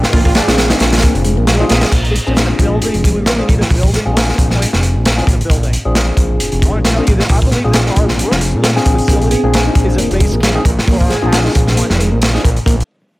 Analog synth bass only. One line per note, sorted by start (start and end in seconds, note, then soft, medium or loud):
0.13 0.40 A#1 loud
0.48 0.74 A#1 medium
0.80 1.07 A#1 loud
1.15 1.39 F1 medium
1.37 1.64 A#1 medium
1.70 1.84 A#1 loud
1.92 2.19 A#1 medium
2.27 2.53 A#1 medium
2.59 2.81 A#1 medium
2.82 2.92 F1 soft
2.94 3.19 F1 medium
3.17 3.43 A#1 medium
3.49 3.63 A#1 loud
3.71 3.98 A#1 loud
4.06 4.32 A#1 medium
4.38 4.65 A#1 medium
4.74 4.98 F1 medium
4.96 5.22 A#1 medium
5.27 5.42 A#1 loud
5.50 5.77 A#1 loud
5.86 6.12 A#1 medium
6.17 6.40 A#1 medium
6.40 6.50 F1 soft
6.53 6.76 F1 medium
6.75 7.01 A#1 medium
7.08 7.22 A#1 loud
7.30 7.57 A#1 medium
7.64 7.91 A#1 medium
7.97 8.24 A#1 medium
8.31 8.55 F1 medium
8.54 8.80 A#2 medium
8.86 9.01 A#1 medium
9.08 9.35 A#1 loud
9.43 9.70 A#1 medium
9.75 9.98 A#1 medium
9.99 10.08 F1 soft
10.11 10.34 F1 medium
10.33 10.59 A#1 medium
10.65 10.80 A#1 loud
10.88 11.15 A#1 loud
11.23 11.49 A#1 medium
11.56 11.82 A#1 medium
11.90 12.14 F1 medium
12.12 12.38 A#1 medium
12.45 12.59 A#1 loud
12.66 12.84 A#1 loud